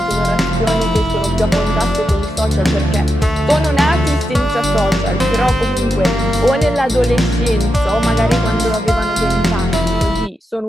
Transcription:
0.00 2.07 C3 medium
0.00 4.31 F3 medium
0.00 4.31 A3 medium
0.00 0.56 F4 loud
0.00 0.56 F5 loud
0.11 0.35 F1 medium
0.11 closed hi-hat medium
0.11 tambourine medium
0.25 closed hi-hat medium
0.25 tambourine soft
0.39 0.63 F1 medium
0.39 snare loud
0.39 closed hi-hat loud
0.39 tambourine soft
0.53 tambourine soft
0.67 0.91 F1 medium
0.67 1.41 E4 loud
0.67 1.41 E5 loud
0.67 snare medium
0.67 closed hi-hat medium
0.67 tambourine medium
0.81 closed hi-hat medium
0.81 tambourine soft
0.95 1.20 F1 medium
0.95 kick loud
0.95 closed hi-hat medium
0.95 tambourine soft
1.10 tambourine soft
1.24 1.48 F1 medium
1.24 closed hi-hat medium
1.24 tambourine medium
1.38 closed hi-hat medium
1.38 tambourine soft
1.52 1.76 F1 medium
1.52 2.26 D4 loud
1.52 2.26 D5 loud
1.52 snare loud
1.52 closed hi-hat medium
1.52 tambourine soft
1.66 tambourine soft
1.81 1.93 F1 medium
1.81 open hi-hat medium
1.81 tambourine medium
1.95 closed hi-hat medium
1.95 tambourine soft
2.09 2.21 D2 loud
2.09 4.33 D3 medium
2.09 kick loud
2.09 closed hi-hat loud
2.09 tambourine soft
2.23 tambourine soft
2.37 2.61 D2 medium
2.37 closed hi-hat medium
2.37 tambourine medium
2.51 closed hi-hat medium
2.51 tambourine soft
2.66 2.90 D2 medium
2.66 snare loud
2.66 closed hi-hat medium
2.66 tambourine soft
2.80 tambourine soft
2.94 3.18 D2 medium
2.94 closed hi-hat medium
2.94 tambourine medium
3.08 closed hi-hat medium
3.08 tambourine soft
3.22 3.46 D2 medium
3.22 3.68 A3 medium
3.22 3.68 A4 medium
3.22 kick loud
3.22 closed hi-hat loud
3.22 tambourine soft
3.36 tambourine soft
3.50 3.74 D2 medium
3.50 snare medium
3.50 closed hi-hat medium
3.50 tambourine medium
3.64 closed hi-hat medium
3.64 tambourine soft
3.79 4.03 D2 medium
3.79 4.25 A3 medium
3.79 4.25 A4 medium
3.79 snare loud
3.79 closed hi-hat medium
3.79 tambourine soft
3.93 tambourine soft
4.07 4.19 D2 medium
4.07 open hi-hat medium
4.07 tambourine medium
4.21 closed hi-hat medium
4.21 tambourine soft
4.35 4.47 G1 loud
4.35 6.59 D3 medium
4.35 6.59 G3 medium
4.35 8.84 A#3 medium
4.35 5.09 D4 loud
4.35 5.09 D5 medium
4.35 kick loud
4.35 closed hi-hat medium
4.35 tambourine soft
4.49 tambourine soft
4.63 4.88 G1 medium
4.63 closed hi-hat medium
4.63 tambourine medium
4.78 closed hi-hat medium
4.78 tambourine soft
4.92 5.16 G1 medium
4.92 snare loud
4.92 closed hi-hat medium
4.92 tambourine soft
5.06 tambourine soft
5.20 5.44 G1 medium
5.20 5.94 C4 loud
5.20 5.94 C5 loud
5.20 snare medium
5.20 closed hi-hat medium
5.20 tambourine medium
5.34 closed hi-hat medium
5.34 tambourine soft
5.48 5.72 G1 medium
5.48 kick loud
5.48 closed hi-hat medium
5.48 tambourine soft
5.63 tambourine soft
5.77 6.01 G1 medium
5.77 closed hi-hat medium
5.77 tambourine medium
5.91 closed hi-hat medium
5.91 tambourine soft
6.05 6.29 G1 medium
6.05 6.79 A#3 loud
6.05 6.79 A#4 medium
6.05 snare loud
6.05 closed hi-hat medium
6.05 tambourine soft
6.19 tambourine soft
6.33 6.45 G1 medium
6.33 open hi-hat medium
6.33 tambourine medium
6.47 closed hi-hat medium
6.47 tambourine soft
6.61 6.74 A#1 loud
6.61 8.86 D3 medium
6.61 10.29 F3 medium
6.61 kick loud
6.61 closed hi-hat medium
6.61 tambourine soft
6.76 tambourine soft
6.90 7.14 A#1 medium
6.90 closed hi-hat medium
6.90 tambourine medium
7.04 closed hi-hat medium
7.04 tambourine soft
7.18 7.42 A#1 medium
7.18 snare loud
7.18 closed hi-hat medium
7.18 tambourine soft
7.32 tambourine soft
7.46 7.70 A#1 medium
7.46 closed hi-hat medium
7.46 tambourine medium
7.61 closed hi-hat medium
7.61 tambourine soft
7.74 7.99 A#1 medium
7.74 8.33 D4 loud
7.74 8.31 D5 medium
7.74 kick loud
7.74 closed hi-hat medium
7.74 tambourine soft
7.89 tambourine soft
8.03 8.27 A#1 medium
8.03 snare medium
8.03 closed hi-hat medium
8.03 tambourine medium
8.17 closed hi-hat medium
8.17 tambourine soft
8.31 8.55 A#1 medium
8.31 8.77 F4 medium
8.31 8.77 F5 medium
8.31 snare loud
8.31 closed hi-hat medium
8.31 tambourine soft
8.46 tambourine soft
8.59 8.72 A#1 medium
8.59 open hi-hat medium
8.59 tambourine medium
8.74 closed hi-hat medium
8.74 tambourine soft
8.88 9.00 F1 loud
8.88 10.29 C3 medium
8.88 10.29 A3 medium
8.88 9.62 F4 loud
8.88 9.62 F5 loud
8.88 kick loud
8.88 closed hi-hat loud
8.88 tambourine soft
9.02 tambourine soft
9.16 9.40 F1 medium
9.16 closed hi-hat medium
9.16 tambourine medium
9.30 closed hi-hat medium
9.30 tambourine soft
9.45 9.69 F1 medium
9.45 snare loud
9.45 closed hi-hat medium
9.45 tambourine soft
9.59 tambourine soft
9.73 9.97 F1 medium
9.73 10.29 E4 loud
9.73 10.29 E5 loud
9.73 snare medium
9.73 closed hi-hat medium
9.73 tambourine medium
9.87 closed hi-hat medium
9.87 tambourine soft
10.01 10.25 F1 medium
10.01 kick loud
10.01 closed hi-hat medium
10.01 tambourine soft
10.15 tambourine soft

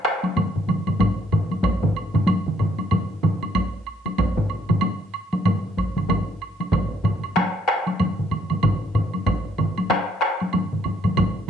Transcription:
0.05 taiko rim medium
0.05 high woodblock soft
0.23 taiko high medium
0.23 high woodblock soft
0.36 taiko low-mid medium
0.36 taiko mid medium
0.36 taiko high medium
0.36 high woodblock soft
0.55 taiko low-mid medium
0.55 taiko mid medium
0.68 taiko low-mid medium
0.68 taiko mid medium
0.68 taiko high soft
0.68 high woodblock soft
0.87 taiko low-mid medium
0.87 taiko mid medium
0.87 taiko high soft
0.87 high woodblock soft
1.00 taiko medium
1.00 taiko low-mid medium
1.00 taiko mid medium
1.00 taiko high medium
1.00 high woodblock medium
1.32 taiko low-mid medium
1.32 taiko mid medium
1.32 high woodblock soft
1.51 taiko high soft
1.51 high woodblock soft
1.63 taiko medium
1.63 taiko high medium
1.63 high woodblock soft
1.83 taiko low-mid loud
1.83 taiko mid medium
1.97 high woodblock soft
2.14 taiko low-mid medium
2.14 taiko mid medium
2.14 taiko high medium
2.14 high woodblock soft
2.27 taiko low-mid medium
2.27 taiko mid medium
2.27 taiko high medium
2.27 high woodblock soft
2.46 taiko low-mid medium
2.46 taiko mid medium
2.59 taiko low-mid medium
2.59 taiko mid medium
2.59 high woodblock soft
2.78 taiko high soft
2.78 high woodblock soft
2.91 taiko low-mid medium
2.91 taiko mid medium
2.91 taiko high medium
2.91 high woodblock soft
3.23 taiko low-mid medium
3.23 taiko mid medium
3.23 taiko high soft
3.23 high woodblock soft
3.43 taiko high soft
3.43 high woodblock soft
3.55 taiko medium
3.55 taiko high medium
3.55 high woodblock medium
3.87 high woodblock soft
4.06 taiko high medium
4.06 high woodblock soft
4.18 taiko loud
4.18 taiko high medium
4.18 high woodblock soft
4.37 taiko low-mid medium
4.37 taiko mid medium
4.50 high woodblock soft
4.69 taiko low-mid medium
4.69 taiko mid medium
4.69 taiko high soft
4.69 high woodblock soft
4.81 taiko high medium
4.81 high woodblock medium
5.14 high woodblock soft
5.33 taiko high medium
5.33 high woodblock soft
5.45 taiko low-mid medium
5.45 taiko mid medium
5.45 taiko high medium
5.45 high woodblock soft
5.77 taiko medium
5.77 taiko high soft
5.77 high woodblock soft
5.96 taiko low-mid medium
5.96 taiko mid medium
5.96 taiko high soft
5.96 high woodblock soft
6.09 taiko medium
6.09 taiko low-mid medium
6.09 taiko mid medium
6.09 taiko high medium
6.09 high woodblock medium
6.42 high woodblock soft
6.60 taiko high soft
6.60 high woodblock soft
6.72 taiko medium
6.72 taiko low-mid medium
6.72 taiko mid medium
6.72 taiko high medium
6.72 high woodblock medium
7.04 taiko low-mid medium
7.04 taiko mid medium
7.04 high woodblock soft
7.24 high woodblock soft
7.36 taiko rim medium
7.36 taiko high medium
7.36 high woodblock medium
7.68 taiko rim medium
7.68 high woodblock soft
7.87 taiko high medium
7.87 high woodblock soft
8.00 taiko low-mid medium
8.00 taiko mid medium
8.00 taiko high medium
8.00 high woodblock soft
8.19 taiko low-mid medium
8.19 taiko mid medium
8.31 taiko low-mid medium
8.31 taiko mid medium
8.31 taiko high soft
8.31 high woodblock soft
8.50 taiko low-mid medium
8.50 taiko mid medium
8.50 taiko high soft
8.50 high woodblock soft
8.63 taiko medium
8.63 taiko low-mid medium
8.63 taiko mid medium
8.63 taiko high medium
8.63 high woodblock medium
8.95 taiko low-mid medium
8.95 taiko mid medium
8.95 high woodblock soft
9.14 taiko high soft
9.14 high woodblock soft
9.26 taiko medium
9.26 taiko low-mid medium
9.26 taiko mid medium
9.26 taiko high medium
9.26 high woodblock medium
9.58 taiko low-mid medium
9.58 taiko mid medium
9.58 high woodblock soft
9.78 taiko high medium
9.78 high woodblock soft
9.90 taiko rim medium
9.90 taiko high medium
9.90 high woodblock soft
10.21 taiko rim medium
10.21 high woodblock soft
10.40 taiko high soft
10.40 high woodblock soft
10.53 taiko low-mid medium
10.53 taiko mid medium
10.53 taiko high medium
10.53 high woodblock soft
10.72 taiko low-mid medium
10.72 taiko mid medium
10.84 taiko low-mid medium
10.84 taiko mid medium
10.84 taiko high soft
10.84 high woodblock soft
11.04 taiko low-mid medium
11.04 taiko mid medium
11.04 taiko high medium
11.04 high woodblock soft
11.17 taiko medium
11.17 taiko low-mid medium
11.17 taiko mid medium
11.17 taiko high medium
11.17 high woodblock medium

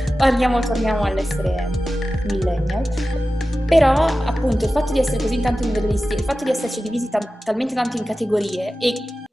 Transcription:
0.00 0.17 A1 medium
0.00 0.20 A2 medium
0.00 0.20 E3 medium
0.00 1.09 C4 medium
0.00 0.20 D4 loud
0.00 4.64 G4 medium
0.00 0.20 B4 medium
0.00 0.21 D5 loud
0.00 6.85 G5 medium
0.07 0.19 D3 loud
0.07 kick loud
0.07 closed hi-hat medium
0.20 2.39 F1 medium
0.20 2.42 F3 medium
0.20 0.47 C5 loud
0.20 kick loud
0.20 closed hi-hat medium
0.20 percussion blips medium
0.47 2.42 D#4 medium
0.47 2.16 A#4 loud
0.63 0.73 D4 medium
0.63 closed hi-hat medium
0.63 percussion blips medium
0.75 2.42 G#4 medium
0.75 snare loud
0.75 closed hi-hat soft
0.91 percussion blips medium
1.03 1.15 D4 medium
1.03 kick medium
1.19 1.28 G#4 medium
1.19 2.42 A#4 loud
1.19 snare medium
1.31 1.46 D3 loud
1.31 closed hi-hat soft
1.31 percussion blips medium
1.46 kick loud
1.59 percussion blips medium
1.74 kick medium
1.74 closed hi-hat medium
1.86 1.99 D4 medium
1.86 snare loud
1.86 closed hi-hat soft
2.02 percussion blips medium
2.05 percussion blips medium
2.08 percussion blips soft
2.11 kick loud
2.11 percussion blips soft
2.14 3.52 B4 loud
2.14 percussion blips soft
2.18 percussion blips soft
2.22 percussion blips soft
2.26 closed hi-hat medium
2.26 percussion blips soft
2.30 2.39 D4 medium
2.30 percussion blips medium
2.42 4.62 A1 medium
2.42 4.64 A2 medium
2.42 2.54 A4 medium
2.42 kick loud
2.42 closed hi-hat medium
2.56 2.69 D3 loud
2.56 4.64 D4 medium
2.67 4.64 E3 medium
2.67 percussion blips medium
2.80 4.64 B4 medium
2.85 closed hi-hat medium
2.89 5.54 C4 medium
2.97 snare loud
2.97 closed hi-hat medium
2.97 percussion blips soft
3.00 percussion blips soft
3.03 percussion blips soft
3.05 percussion blips soft
3.10 3.23 D4 medium
3.10 percussion blips soft
3.41 snare medium
3.41 closed hi-hat medium
3.41 percussion blips medium
3.53 3.65 D4 medium
3.53 3.82 C5 loud
3.53 closed hi-hat soft
3.69 3.78 A4 medium
3.69 percussion blips medium
3.81 3.96 D3 loud
3.81 4.38 A4 loud
3.81 kick medium
3.96 kick medium
3.96 closed hi-hat medium
4.09 snare loud
4.09 closed hi-hat medium
4.09 percussion blips medium
4.36 4.49 D4 medium
4.36 4.65 B4 medium
4.36 percussion blips medium
4.52 kick loud
4.52 closed hi-hat medium
4.64 6.31 F1 loud
4.64 6.86 F3 loud
4.64 4.93 A#4 loud
4.64 kick loud
4.64 closed hi-hat medium
4.74 6.86 D#4 medium
4.78 4.89 D4 medium
4.78 6.86 G#4 loud
4.92 5.75 G#4 medium
4.92 5.04 G#4 medium
4.92 9.26 G5 medium
5.07 5.19 D3 loud
5.07 6.86 A#4 medium
5.07 closed hi-hat medium
5.07 percussion blips medium
5.20 snare loud
5.20 closed hi-hat medium
5.47 kick medium
5.47 percussion blips medium
5.63 5.73 D4 medium
5.63 snare medium
5.63 closed hi-hat medium
5.75 closed hi-hat medium
5.75 percussion blips medium
5.91 kick loud
6.03 6.18 G#4 loud
6.11 percussion blips medium
6.19 6.28 F4 medium
6.19 kick medium
6.19 closed hi-hat medium
6.31 6.46 D4 medium
6.31 closed hi-hat medium
6.46 6.56 D#4 medium
6.46 percussion blips medium
6.58 snare medium
6.62 snare soft
6.66 snare soft
6.70 snare soft
6.70 closed hi-hat medium
6.86 9.09 A2 medium
6.86 9.26 G5 medium
6.86 closed hi-hat medium
7.11 9.09 E3 medium
7.22 closed hi-hat medium
7.29 9.26 C4 medium
7.42 closed hi-hat medium
7.85 9.09 D4 medium
7.85 9.09 B4 medium
7.85 closed hi-hat medium
7.97 closed hi-hat medium
8.41 closed hi-hat soft
8.44 closed hi-hat soft
8.49 closed hi-hat medium
8.53 closed hi-hat medium
8.96 closed hi-hat medium
9.08 9.26 F3 medium
9.08 closed hi-hat medium
9.22 9.26 D#4 loud
9.22 9.26 G#4 medium

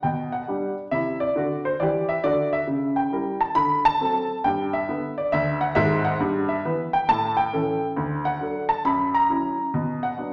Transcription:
0.03 0.41 B2 medium
0.03 0.28 G5 medium
0.32 0.83 F#5 medium
0.48 0.72 G3 medium
0.48 0.73 D4 medium
0.48 0.73 G4 soft
0.91 1.27 C3 medium
0.91 1.29 E4 medium
0.91 1.16 E5 medium
1.20 1.58 D5 medium
1.36 1.71 D3 medium
1.36 1.72 F#4 medium
1.65 1.78 C5 medium
1.80 2.16 E3 medium
1.80 2.17 G4 medium
1.80 2.04 D5 medium
2.09 2.22 E5 medium
2.24 2.59 D3 medium
2.24 2.60 F#4 medium
2.24 2.48 D5 loud
2.53 2.66 E5 medium
2.67 3.05 C#3 medium
2.96 3.34 G5 medium
3.12 3.36 G3 soft
3.12 3.37 E4 soft
3.12 3.37 A#4 soft
3.41 3.54 A5 medium
3.55 3.93 D3 medium
3.55 3.80 B5 loud
3.85 4.36 A5 loud
4.00 4.25 F#3 medium
4.00 4.25 C4 medium
4.00 4.25 A4 medium
4.44 4.83 G2 medium
4.44 4.69 G5 medium
4.73 5.11 E5 medium
4.89 5.13 D3 medium
4.89 5.13 B3 medium
4.89 5.14 B4 medium
5.18 5.31 D5 medium
5.32 5.70 D2 medium
5.32 5.57 E5 loud
5.61 5.74 F#5 medium
5.75 6.11 G#1 medium
5.75 6.12 G#2 medium
5.75 6.01 E5 loud
6.05 6.18 F#5 loud
6.20 6.58 G2 medium
6.49 6.87 E5 medium
6.65 6.89 E3 medium
6.65 6.90 B3 medium
6.65 6.90 B4 medium
6.93 7.07 G5 medium
7.09 7.46 A2 medium
7.09 7.34 A5 loud
7.37 7.88 G5 medium
7.53 7.78 E3 medium
7.53 7.78 C#4 medium
7.53 7.78 A4 medium
7.96 8.34 D2 medium
8.25 8.63 F#5 loud
8.41 8.65 F#3 soft
8.41 8.65 D4 medium
8.41 8.66 A4 soft
8.69 8.83 A5 medium
8.85 9.23 F#2 medium
8.85 9.10 B5 medium
9.14 9.65 A#5 medium
9.30 9.54 F#3 soft
9.30 9.54 C#4 medium
9.30 9.55 E4 medium
9.74 10.11 B2 medium
10.03 10.33 F#5 medium
10.18 10.33 F#3 soft
10.18 10.33 B3 soft
10.18 10.33 D4 soft

